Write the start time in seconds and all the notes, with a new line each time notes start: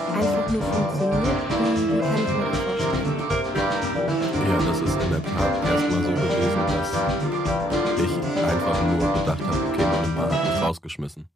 Already playing: E3
0.07 F3 A#3 D4 F4 C5, muted clean electric guitar stroke, closed hi-hat
0.20 D3 G3, muted clean electric guitar stroke, closed hi-hat, high conga, shekere
0.33 F3 A#3 D4 G4, high conga
0.46 A3, muted clean electric guitar stroke, kick, snare, closed hi-hat, shekere
0.60 G2 A#3 D4 F4 A4, kick, snare, closed hi-hat, high conga
0.67 F3 G3, high conga
0.72 A#3 D4 G4 D5, closed hi-hat, shekere
0.77 low conga
0.86 E3, muted clean electric guitar stroke
0.93 low conga
0.98 D3 G5, muted clean electric guitar stroke, closed hi-hat, shekere
1.11 D3 A#3 D4 F4 G4 A4, kick, closed hi-hat, low conga
1.22 C3 D3 E3 A#3 C4 D4 G4, kick, crash, low conga, shekere
1.26 E4 G4, high conga
1.38 muted clean electric guitar stroke, closed hi-hat
1.49 G2 D3 E3 A#3 C4 E4 G4, kick, snare, closed hi-hat, high conga, shekere
1.63 muted clean electric guitar stroke, snare, closed hi-hat
1.75 E3, snare, closed hi-hat, shekere
1.89 A#2 E3, muted clean electric guitar stroke, closed hi-hat, high conga
2.00 E3 C4 C5, muted clean electric guitar stroke, open hi-hat, shekere
2.05 low conga
2.14 C3 E3, muted clean electric guitar stroke, snare
2.26 E3 G3 A#3 C4 G4, closed hi-hat, high conga, low conga, shekere
2.38 C3 A#3 C4 D4 E4 A#4
2.42 E3 A#3 G4
2.52 D3 A#3 A#4, muted clean electric guitar stroke, kick, snare, closed hi-hat, shekere
2.67 snare
2.78 C3 E3 A#3 C4 D4 E4 G4 A#4, snare, closed hi-hat, high conga, low conga, shekere
2.92 C3, muted clean electric guitar stroke, kick, snare, closed hi-hat
3.03 A3 A#3 D4 E4 G4 A4, muted clean electric guitar stroke, closed hi-hat, high conga, low conga, shekere
3.17 D3 A#3 C4 G4, closed hi-hat, high conga
3.29 C3 A#3 A#4, muted clean electric guitar stroke, kick, closed hi-hat, high conga, shekere
3.44 A#3 D4 E4 G4, muted clean electric guitar stroke, snare, closed hi-hat
3.55 G2 D3 E3 G3 A#3 C4 G4, kick, snare, closed hi-hat, high conga, shekere
3.69 A#3 D4 E4, muted clean electric guitar stroke, snare, closed hi-hat
3.74 A#4
3.81 C3, snare, closed hi-hat, shekere
3.94 A#2 E3, muted clean electric guitar stroke, closed hi-hat, high conga
4.07 E3 E4, muted clean electric guitar stroke, snare, open hi-hat, high conga, low conga, shekere
4.20 C3 E3, muted clean electric guitar stroke, snare
4.24 E4 G4
4.31 D3 E3 A#3 C4 D4 G4, closed hi-hat, high conga, low conga, shekere
4.35 A#3 D4 E4 A#4
4.45 C3 E3 A#3 C4 G4, closed hi-hat
4.58 E3 E4, muted clean electric guitar stroke, kick, snare, closed hi-hat, shekere
4.73 snare, closed hi-hat
4.85 C3 D3 E3 A#3 C4 G4, kick, closed hi-hat, high conga, low conga, shekere
4.99 E3, muted clean electric guitar stroke, kick, snare, closed hi-hat
5.10 muted clean electric guitar stroke, closed hi-hat, high conga, low conga, shekere
5.24 G3 A#3 C4 G4, snare, closed hi-hat, high conga
5.36 G2 D3 F3 A#3 D4 F4 G4 A4, kick, closed hi-hat, high conga, shekere
5.41 C3 C4
5.50 muted clean electric guitar stroke, snare, closed hi-hat
5.62 D3 E3 F3 A#3 D4 G4, kick, snare, closed hi-hat, high conga, shekere
5.69 D3
5.77 muted clean electric guitar stroke, snare, closed hi-hat
5.89 F3, closed hi-hat, high conga, shekere
6.02 F2 D3, muted clean electric guitar stroke, closed hi-hat, high conga
6.13 C3 A#4, muted clean electric guitar stroke, open hi-hat, low conga, shekere
6.18 A#3
6.28 F3 G3, muted clean electric guitar stroke, snare
6.40 F3 G3 A#3 D4 G4, closed hi-hat, high conga, low conga, shekere
6.54 G2 F3 A#3 D4 F4 G4 A4
6.58 G3
6.67 D3 G3 G4, muted clean electric guitar stroke, kick, snare, closed hi-hat, shekere
6.83 snare
6.92 G2 E3 F3 A#3 D4 F4 G4 A4, closed hi-hat, high conga, shekere
7.07 C3, muted clean electric guitar stroke, kick, snare, closed hi-hat
7.18 F3 A#3 D4 F4 A4, muted clean electric guitar stroke, closed hi-hat, low conga, shekere
7.24 F4
7.32 A#3 D4 G4, closed hi-hat, high conga
7.45 G2 E3 G3 G4, kick, closed hi-hat, high conga, shekere
7.59 A#3 D4 F4 A4, muted clean electric guitar stroke, closed hi-hat
7.70 D3 F3 A#3 D4 F4 G4, kick, snare, closed hi-hat, high conga, shekere
7.85 A#3 D4 F4 G4, muted clean electric guitar stroke, snare, closed hi-hat
7.97 C3, closed hi-hat, high conga, shekere
8.09 F2 E3, muted clean electric guitar stroke, closed hi-hat, high conga
8.22 C3 D3 D4, muted clean electric guitar stroke, open hi-hat, high conga, low conga, shekere
8.36 E3 G3 F4 A4, muted clean electric guitar stroke, snare
8.48 C3 D3 F3 A#3 C4 D4 F4 G4 A4, closed hi-hat, high conga, shekere
8.61 G2 A#3 D4 G4, closed hi-hat
8.65 F3
8.73 D3 E3 D4, muted clean electric guitar stroke, kick, snare, closed hi-hat, shekere
8.88 snare, closed hi-hat
9.00 G2 D3 F3 A#3 D4 G4, kick, closed hi-hat, high conga, shekere
9.14 E3, muted clean electric guitar stroke, kick, snare, closed hi-hat
9.26 muted clean electric guitar stroke, closed hi-hat, high conga, low conga, shekere
9.40 G3 A#3 D4 G4, closed hi-hat, high conga
9.50 C3 E3 A#3 C4 D4 E4 G4, kick, closed hi-hat, shekere
9.66 muted clean electric guitar stroke, closed hi-hat
9.78 G2 D3 E3 G3 A#3 C4 G4, kick, snare, closed hi-hat, high conga, shekere
9.92 muted clean electric guitar stroke, snare, closed hi-hat
10.03 E3, closed hi-hat, high conga, shekere
10.16 A#2 C3, muted clean electric guitar stroke, closed hi-hat, high conga
10.30 E3 E4 E5, muted clean electric guitar stroke, snare, open hi-hat, high conga, low conga, shekere
10.43 C3 E3, muted clean electric guitar stroke, snare
10.54 E3 G3 A#3 C4 G4, closed hi-hat, high conga, shekere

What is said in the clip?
einfach nur funktioniert? Wie, wie kann ich mir das vorstellen? Ja, das ist in der Tat erstmal so gewesen, dass ich einfach nur gedacht habe, okay, meine Ma hat mich rausgeschmissen.